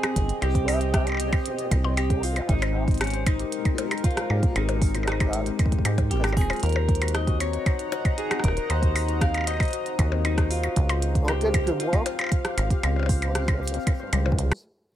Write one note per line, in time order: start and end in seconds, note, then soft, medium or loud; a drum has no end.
0.00 3.70 C4 medium
0.00 0.16 C4 medium
0.00 0.74 F4 loud
0.00 0.68 G4 medium
0.00 0.42 G#4 loud
0.00 0.42 C5 loud
0.00 4.14 D#5 medium
0.00 3.13 G5 medium
0.00 cross-stick loud
0.00 closed hi-hat soft
0.00 percussion blips medium
0.16 0.32 G1 medium
0.16 0.93 C4 medium
0.16 kick loud
0.16 closed hi-hat loud
0.29 closed hi-hat soft
0.42 1.37 C2 loud
0.42 0.92 G4 loud
0.42 1.32 C5 loud
0.42 closed hi-hat medium
0.42 percussion blips medium
0.55 kick loud
0.55 closed hi-hat soft
0.68 1.58 G4 medium
0.68 open hi-hat medium
0.68 percussion blips medium
0.81 closed hi-hat soft
0.93 1.06 C4 medium
0.93 1.67 G4 medium
0.93 kick loud
0.93 cross-stick loud
0.93 closed hi-hat medium
1.07 1.84 C4 medium
1.07 closed hi-hat soft
1.07 percussion blips soft
1.09 percussion blips soft
1.12 percussion blips soft
1.15 percussion blips soft
1.17 closed hi-hat loud
1.17 percussion blips soft
1.33 2.23 C5 loud
1.33 kick loud
1.33 closed hi-hat soft
1.33 percussion blips medium
1.46 closed hi-hat medium
1.58 2.49 G4 medium
1.58 closed hi-hat soft
1.71 2.41 C2 loud
1.71 kick loud
1.71 closed hi-hat medium
1.71 percussion blips medium
1.84 1.97 C4 medium
1.84 percussion blips medium
1.97 2.75 C4 medium
1.97 2.21 G4 loud
1.97 closed hi-hat medium
1.97 percussion blips medium
2.10 kick loud
2.10 closed hi-hat soft
2.23 2.49 F4 loud
2.23 3.13 C5 loud
2.23 open hi-hat medium
2.36 closed hi-hat soft
2.36 percussion blips medium
2.49 3.44 G#1 loud
2.49 6.63 G#3 medium
2.49 2.97 D#4 loud
2.49 3.39 G4 medium
2.49 kick loud
2.49 closed hi-hat medium
2.62 closed hi-hat soft
2.62 percussion blips medium
2.75 2.88 C4 medium
2.88 3.65 C4 medium
2.88 kick loud
2.88 closed hi-hat soft
2.91 7.46 A#4 medium
2.91 closed hi-hat soft
2.94 closed hi-hat soft
2.98 3.25 C#4 medium
2.98 cross-stick loud
2.98 closed hi-hat soft
3.01 closed hi-hat medium
3.01 percussion blips medium
3.04 closed hi-hat soft
3.07 closed hi-hat soft
3.10 closed hi-hat soft
3.14 4.04 C5 loud
3.14 closed hi-hat soft
3.26 4.04 D#4 loud
3.26 kick loud
3.26 closed hi-hat loud
3.26 percussion blips medium
3.39 4.30 G4 medium
3.39 closed hi-hat soft
3.52 closed hi-hat medium
3.65 3.78 C4 medium
3.65 kick loud
3.65 closed hi-hat soft
3.65 percussion blips soft
3.78 4.55 C4 medium
3.78 closed hi-hat medium
3.78 percussion blips medium
3.91 closed hi-hat soft
3.91 percussion blips medium
3.98 closed hi-hat soft
4.04 4.52 F4 medium
4.04 4.94 C5 loud
4.04 kick loud
4.04 closed hi-hat medium
4.11 closed hi-hat soft
4.17 cross-stick loud
4.17 closed hi-hat soft
4.30 4.46 G#2 medium
4.30 5.20 G4 medium
4.30 percussion blips medium
4.43 kick loud
4.43 closed hi-hat soft
4.56 5.51 G#1 loud
4.56 4.68 C4 medium
4.56 5.06 D#4 medium
4.56 closed hi-hat medium
4.56 percussion blips medium
4.69 5.46 C4 medium
4.69 closed hi-hat soft
4.69 percussion blips medium
4.82 kick loud
4.82 open hi-hat medium
4.95 6.75 C5 loud
4.95 closed hi-hat soft
4.95 percussion blips soft
5.03 percussion blips soft
5.07 5.81 D#4 medium
5.07 cross-stick loud
5.07 closed hi-hat medium
5.12 percussion blips soft
5.20 5.85 G4 medium
5.20 kick loud
5.20 closed hi-hat soft
5.20 percussion blips medium
5.33 closed hi-hat medium
5.46 5.59 C4 medium
5.46 closed hi-hat soft
5.59 6.11 C4 medium
5.59 kick loud
5.59 closed hi-hat medium
5.59 percussion blips medium
5.66 kick loud
5.72 kick medium
5.72 closed hi-hat soft
5.79 kick medium
5.85 6.12 G#2 medium
5.85 7.08 G4 loud
5.85 closed hi-hat medium
5.85 percussion blips medium
5.98 kick loud
5.98 closed hi-hat soft
5.98 percussion blips medium
6.11 6.38 G#1 loud
6.11 6.36 C4 medium
6.11 6.36 G4 medium
6.11 closed hi-hat medium
6.24 cross-stick loud
6.24 closed hi-hat soft
6.24 percussion blips soft
6.33 percussion blips soft
6.37 6.53 D#1 loud
6.37 7.40 C4 loud
6.37 6.62 G#4 medium
6.37 kick loud
6.37 open hi-hat medium
6.41 percussion blips soft
6.50 7.08 F4 loud
6.50 closed hi-hat soft
6.50 percussion blips medium
6.53 closed hi-hat soft
6.56 closed hi-hat soft
6.60 7.58 D#2 loud
6.60 12.42 D#4 medium
6.60 7.14 A#4 loud
6.60 closed hi-hat soft
6.63 closed hi-hat medium
6.66 closed hi-hat soft
6.69 closed hi-hat soft
6.73 7.66 C5 loud
6.73 closed hi-hat soft
6.73 percussion blips medium
6.73 percussion blips soft
6.88 kick loud
6.88 closed hi-hat soft
6.95 12.42 D#5 medium
6.95 closed hi-hat soft
7.01 7.27 F#4 medium
7.01 12.12 A#5 medium
7.01 closed hi-hat medium
7.01 percussion blips medium
7.08 closed hi-hat medium
7.14 7.40 D#5 loud
7.14 cross-stick loud
7.14 closed hi-hat medium
7.24 7.92 F#4 medium
7.24 10.76 F#5 medium
7.24 kick loud
7.28 closed hi-hat soft
7.40 8.30 C4 medium
7.40 8.14 C#5 loud
7.40 closed hi-hat medium
7.40 percussion blips medium
7.53 closed hi-hat soft
7.66 8.56 C5 loud
7.66 kick loud
7.66 closed hi-hat medium
7.66 percussion blips medium
7.79 closed hi-hat soft
7.92 8.17 F#4 medium
7.92 closed hi-hat medium
7.92 percussion blips medium
8.05 kick loud
8.05 closed hi-hat soft
8.05 percussion blips medium
8.18 8.82 F#4 medium
8.18 8.43 G#4 loud
8.18 closed hi-hat medium
8.31 9.21 C4 medium
8.31 cross-stick loud
8.31 closed hi-hat soft
8.31 percussion blips medium
8.39 cross-stick medium
8.44 8.60 D#1 medium
8.44 8.70 A#4 loud
8.44 kick loud
8.44 closed hi-hat medium
8.48 cross-stick medium
8.57 9.47 C5 loud
8.57 closed hi-hat soft
8.70 9.65 D#2 loud
8.70 9.21 C5 loud
8.70 closed hi-hat medium
8.70 percussion blips medium
8.82 9.08 F#4 medium
8.82 kick loud
8.82 closed hi-hat soft
8.96 open hi-hat medium
8.96 percussion blips medium
9.08 9.73 F#4 medium
9.08 closed hi-hat soft
9.21 10.11 C4 medium
9.21 9.45 F5 loud
9.21 kick loud
9.21 cross-stick loud
9.21 closed hi-hat medium
9.34 closed hi-hat soft
9.34 percussion blips medium
9.38 percussion blips soft
9.41 percussion blips soft
9.44 10.37 C5 loud
9.44 10.21 D#5 loud
9.44 closed hi-hat medium
9.44 percussion blips soft
9.47 percussion blips soft
9.50 percussion blips soft
9.54 percussion blips soft
9.57 kick loud
9.57 closed hi-hat soft
9.57 percussion blips soft
9.60 closed hi-hat soft
9.60 percussion blips medium
9.65 closed hi-hat soft
9.68 closed hi-hat soft
9.71 9.98 F#4 medium
9.71 closed hi-hat soft
9.73 closed hi-hat medium
9.86 closed hi-hat soft
9.99 10.68 D#2 loud
9.99 10.63 F#4 medium
9.99 kick loud
9.99 closed hi-hat medium
9.99 percussion blips medium
10.12 11.02 C4 medium
10.12 percussion blips medium
10.25 10.50 D#4 medium
10.25 closed hi-hat medium
10.25 percussion blips medium
10.38 11.28 C5 loud
10.38 kick loud
10.38 cross-stick loud
10.38 closed hi-hat soft
10.51 11.31 F4 loud
10.51 open hi-hat medium
10.63 10.95 F#4 medium
10.63 closed hi-hat soft
10.63 percussion blips medium
10.76 11.72 C#2 loud
10.76 kick loud
10.76 closed hi-hat medium
10.89 11.53 G4 medium
10.89 14.53 F5 medium
10.89 closed hi-hat soft
10.89 percussion blips medium
11.02 11.92 C4 medium
11.02 closed hi-hat medium
11.15 kick loud
11.15 closed hi-hat soft
11.28 11.82 G4 medium
11.28 12.18 C5 loud
11.28 cross-stick loud
11.28 closed hi-hat medium
11.28 percussion blips medium
11.41 closed hi-hat soft
11.54 11.79 G4 medium
11.54 kick loud
11.54 closed hi-hat medium
11.54 percussion blips medium
11.67 closed hi-hat soft
11.80 14.35 F4 medium
11.80 12.44 G4 medium
11.80 closed hi-hat medium
11.93 12.83 C4 medium
11.93 kick loud
11.93 closed hi-hat soft
11.93 percussion blips medium
12.06 closed hi-hat medium
12.06 percussion blips medium
12.19 13.09 C5 loud
12.19 closed hi-hat soft
12.19 percussion blips medium
12.21 percussion blips medium
12.24 percussion blips medium
12.27 percussion blips soft
12.29 kick loud
12.29 closed hi-hat medium
12.29 percussion blips soft
12.45 12.70 G4 medium
12.45 cross-stick loud
12.45 closed hi-hat soft
12.57 12.73 G#1 medium
12.57 closed hi-hat loud
12.57 percussion blips medium
12.70 13.35 G4 medium
12.70 kick loud
12.70 closed hi-hat soft
12.83 13.79 C#2 loud
12.83 13.73 C4 medium
12.83 closed hi-hat medium
12.83 percussion blips medium
12.96 percussion blips soft
12.99 percussion blips medium
13.03 percussion blips medium
13.06 13.99 C5 loud
13.06 kick loud
13.06 open hi-hat medium
13.06 percussion blips medium
13.22 closed hi-hat soft
13.22 percussion blips medium
13.35 13.60 G4 medium
13.35 cross-stick loud
13.35 closed hi-hat medium
13.48 kick loud
13.48 closed hi-hat soft
13.48 percussion blips medium
13.61 14.53 G4 medium
13.68 closed hi-hat loud
13.74 14.51 C4 medium
13.74 closed hi-hat soft
13.87 kick loud
13.87 closed hi-hat medium
13.87 percussion blips medium
14.00 14.53 C5 loud
14.13 14.38 C#2 loud
14.13 14.53 G3 loud
14.13 closed hi-hat medium
14.13 percussion blips medium
14.26 14.53 C3 medium
14.26 percussion blips medium
14.32 kick loud
14.39 14.53 C#2 medium
14.39 closed hi-hat medium